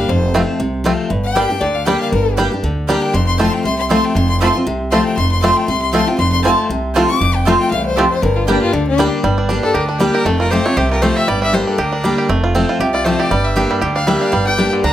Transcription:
0.00 F5
0.09 F1 F2 C5
0.34 F3 A3 C4 F4
0.59 C2 C3
0.84 F3 A3 C4 F4
1.10 G1 G2
1.24 G5
1.35 G3 A#3 D4 G4 D5 G5
1.50 D4 G4
1.61 D2 D3 D5
1.75 F5
1.86 G3 A#3 D4 G4 D5 G5
2.00 F5
2.12 G1 G2 A#4
2.37 G3 A#3 D4 G4 D5 G5
2.52 D4 G4
2.63 D2 D3
2.87 G3 A#3 D4 G4 D5 G5 A#5
3.02 G5
3.13 F1 F2 C6
3.27 C6
3.38 F3 A3 C4 F4 C5 A5 C6
3.53 G5
3.64 C2 C3 C6
3.79 C6
3.89 F3 A3 C4 F4 C5 A5 C6
4.05 G5
4.15 F1 F2 C6
4.30 C6
4.40 F3 A3 C4 F4 C5 A5 C6
4.55 C4 F4
4.66 C2 C3
4.91 F3 A3 C4 F4 C5 A5 C6
5.06 G5
5.17 F1 F2 C6
5.32 C6
5.42 F3 A3 C4 F4 C5 A5 C6
5.56 G5
5.68 C2 C3 C6
5.82 C6
5.93 F3 A3 C4 F4 C5 A5 C6
6.07 C4 F4 G5
6.18 F1 F2 C6
6.33 C6
6.43 F3 A3 C4 F4 C5 A5
6.69 C2 C3
6.94 F3 A3 C4 F4 C5 A5
7.08 C4 F4 D6
7.20 F1 F2
7.35 G5
7.45 F3 A3 C4 F4 C5 F5 A5
7.60 G5
7.71 C2 E2 F5
7.86 C5
7.96 F2 A3 C4 F4 G4 C5 A5
8.10 C5
8.22 G1 G2 A#4
8.36 F4
8.47 G3 A#3 D4 G4 D5 G5
8.62 F4
8.73 D2 D3 D4
8.87 D4
8.98 G3 A#3 D4 G4 D5 G5
9.23 G1 G2 G3
9.38 D4
9.49 G3 A#3 D4 G4
9.63 D4 A4
9.74 D2 D3 G4 A#4
9.87 D4
9.99 G3 A#3 D4 G4
10.14 G4 A#4
10.25 F1 F2 A3 A4
10.39 F4 A#4
10.50 F3 A3 C4 F4 G4 C5
10.65 A3 C4 F4 C#5
10.76 C2 C3 G4 C5
10.91 F4 A#4
11.02 F3 A3 C4 F4 C5
11.16 C4 E5
11.27 G1 G2 G3 D5
11.42 D4 E5
11.53 G3 A#3 D4 G4 C5
11.67 D4 A4
11.78 D2 D3 G4 A#4
11.92 D4
12.04 G3 A#3 D4 G4
12.18 G4
12.29 F1 F2 A3
12.44 F4
12.55 F3 A3 C4 F4
12.69 F4
12.79 C2 C3 G4
12.93 F4 D5
13.05 F3 A3 C4 F4 C5
13.19 G4 D5
13.31 G1 G2 G3
13.44 E5
13.56 G3 A#3 D4 G4
13.71 G3
13.81 D2 D3 G4
13.95 D4 F5
14.07 G3 A#3 D4 G4 E5
14.21 D4 F5
14.32 G1 G2 G3
14.47 D4 G5
14.58 G3 A#3 D4 G4
14.73 D3
14.83 D2 D3 D4 A#5

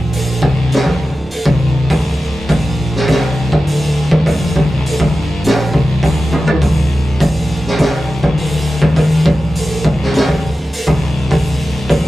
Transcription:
Already playing: A#1 A#2
0.13 open hi-hat
0.42 C1 C2, kick
0.72 snare, open hi-hat
0.86 F1 F2, kick
1.01 C1 C2
1.31 open hi-hat
1.45 C1 C2, kick
1.90 C1 C2, kick, open hi-hat
2.49 A#1 A#2, kick, open hi-hat
2.96 snare
3.08 C1 C2, kick, snare, open hi-hat
3.52 D1 D2, kick
3.67 open hi-hat
4.11 D#1 D#2, kick
4.26 D#1 D#2, kick, open hi-hat
4.41 F1 F2
4.56 D1 D2, kick
4.70 C1 C2
4.86 open hi-hat
5.00 D1 D2, kick
5.15 G1 G2
5.44 A#1 A#2, snare, open hi-hat
5.73 C1 C2, kick
6.02 D1 D2, kick, open hi-hat
6.32 high tom
6.47 floor tom
6.62 C1 C2, kick, open hi-hat
7.20 A#1 A#2, kick, open hi-hat
7.67 snare
7.79 C2, kick, snare, open hi-hat
8.23 D1 D2, kick
8.38 open hi-hat
8.81 D#1 D#2, kick
8.96 kick, open hi-hat
9.25 A#1 A#2, kick
9.55 open hi-hat
9.85 C1 C2, kick
10.02 snare
10.14 snare, open hi-hat
10.28 F1 F2, kick
10.43 C1 C2
10.73 open hi-hat
10.87 C1 C2, kick
11.30 C1 C2, kick, open hi-hat
11.89 A#1 A#2, kick, open hi-hat

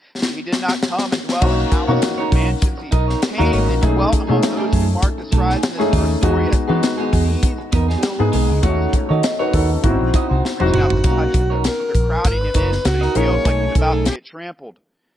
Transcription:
0.22 snare
0.53 snare
0.68 snare
0.83 snare
0.99 snare
1.12 snare
1.29 snare
1.41 B1 A#3 C#4 D#4 F#4 A#4 C#5, kick, crash
1.71 muted clean electric guitar stroke, kick, closed hi-hat
1.87 B2 A#3 C#4 D#4 F#4 A#4 C#5
2.02 snare, closed hi-hat
2.18 D#4 A#4 C#5
2.31 B1 D#4 A#4 C#5, kick, open hi-hat
2.48 muted clean electric guitar stroke
2.62 muted clean electric guitar stroke, kick, closed hi-hat
2.78 muted clean electric guitar stroke
2.91 B1 D#4 A#4 D#5, kick, closed hi-hat
3.08 D#4 A#4 C#5, snare
3.22 snare, closed hi-hat
3.38 D#2 A#3 C#4 D#4 F#4 A#4 C#5, snare
3.52 G#1 D#4 A#4 C#5, open hi-hat
3.68 A#1, muted clean electric guitar stroke
3.81 B1 A3 C#4 D#4 G#4, kick, closed hi-hat
4.12 muted clean electric guitar stroke, kick, closed hi-hat
4.27 B2 A3 C#4 D#4 G#4
4.42 muted clean electric guitar stroke, snare, closed hi-hat
4.57 A3 D#4 G#4
4.71 F#2 A3 D#4 G#4, kick, open hi-hat
4.88 muted clean electric guitar stroke
5.02 muted clean electric guitar stroke, kick, closed hi-hat
5.18 muted clean electric guitar stroke
5.32 B1 A3 D#4 A4, kick, closed hi-hat
5.48 A3 D#4 G#4, snare
5.62 muted clean electric guitar stroke, snare, closed hi-hat
5.78 A3 C#4 D#4 G#4, snare
5.91 D#2 A3 D#4 G#4, kick, open hi-hat
6.07 muted clean electric guitar stroke
6.21 E2 G#3 B3 D#4 F#4 G#4, kick, closed hi-hat
6.52 muted clean electric guitar stroke, kick, closed hi-hat
6.68 E3 G#3 B3 D#4 F#4 G#4
6.82 muted clean electric guitar stroke, snare, closed hi-hat
6.98 B3 D#4 G#4
7.12 E2 B3 D#4 G#4, kick, open hi-hat
7.28 muted clean electric guitar stroke
7.43 muted clean electric guitar stroke, kick, closed hi-hat
7.58 muted clean electric guitar stroke
7.72 E2 B3 D#4 A#4, kick, closed hi-hat
7.88 B3 D#4 G#4, snare
8.03 snare, closed hi-hat
8.19 G#2 G#3 B3 D#4 G#4, muted clean electric guitar stroke
8.32 B1 B3 D#4 G#4, open hi-hat
8.49 C#2, muted clean electric guitar stroke
8.62 D#2 A3 C#4 D#4 F#4 C#5, kick, closed hi-hat
8.93 F#4 C#5, muted clean electric guitar stroke, kick, closed hi-hat
9.09 D#3 D#4 F#4 A4 C#5 D#5
9.23 muted clean electric guitar stroke, snare, closed hi-hat
9.39 D#4 F#4 B4 C#5
9.53 D#2 D#4 F#4 A4 C#5, kick, open hi-hat
9.70 C#4 F#4, muted clean electric guitar stroke
9.83 G#1 B3 D#4 E4 F#4, muted clean electric guitar stroke, kick, closed hi-hat
9.89 C4
9.99 A#1, muted clean electric guitar stroke
10.13 E4 F#4 D#5, kick, closed hi-hat
10.29 C2 E4 F#4 C5
10.44 muted clean electric guitar stroke, snare
10.60 E1 C4 D#4 E4 F#4 C5, high tom
10.74 F#1 E4 F#4 C5, mid tom
10.90 G#1, muted clean electric guitar stroke, floor tom
11.04 B1 A#3 C#4 D#4 F4 A#4 C#5, kick, closed hi-hat
11.12 F#4
11.20 muted clean electric guitar stroke
11.34 B1, muted clean electric guitar stroke, kick, closed hi-hat
11.50 D#4 A#4 C#5
11.64 A#4, muted clean electric guitar stroke, snare, closed hi-hat
11.80 muted clean electric guitar stroke
11.95 A#1, kick, closed hi-hat
12.10 muted clean electric guitar stroke
12.25 G#1 B4, muted clean electric guitar stroke, kick, closed hi-hat
12.41 muted clean electric guitar stroke
12.54 F#1 D#4 A#4 C#5, kick, closed hi-hat
12.71 muted clean electric guitar stroke, snare
12.85 C#2 F#4, muted clean electric guitar stroke, snare, closed hi-hat
13.01 D#4 A#4 D#5, snare
13.14 A#1 A#3 C#4 D#4 G#4 A#4 C#5, closed hi-hat
13.32 muted clean electric guitar stroke
13.45 B1 A3 C#4 D#4 G#4 G#5, kick, closed hi-hat
13.61 muted clean electric guitar stroke
13.75 B1 A4, muted clean electric guitar stroke, kick, closed hi-hat
13.91 A3 D#4 G#4
14.05 G#4, muted clean electric guitar stroke, snare, closed hi-hat

